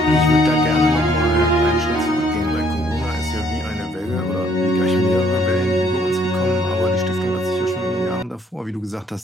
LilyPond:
<<
  \new Staff \with { instrumentName = "Violin section" } { \time 4/4 \key fis \major \tempo 4 = 57 << { ais''4 gis''4 fis''8 gis''8 ais''8. r16 | ais''1 | } \\ { fis''8 fis''8 eis''8 dis''8 fis''4 fis''8. r16 | cis''1 | } >> }
  \new Staff \with { instrumentName = "Viola section" } { \time 4/4 \key fis \major dis'4 eis'4 dis'8 r4. | fis'1 | }
  \new Staff \with { instrumentName = "Harp" } { \time 4/4 \key fis \major <dis ais dis' ais' dis'' ais''>16 ais16 ais'16 dis'16 dis''16 ais''16 ais'16 dis'16 ais16 dis'16 ais'16 dis'16 dis''16 ais''16 ais'16 dis'16 | <fis, fis ais cis' ais' cis''>1 | }
  \new Staff \with { instrumentName = "Cello section" } { \clef bass \time 4/4 \key fis \major dis,2.~ dis,8. r16 | fis,1 | }
>>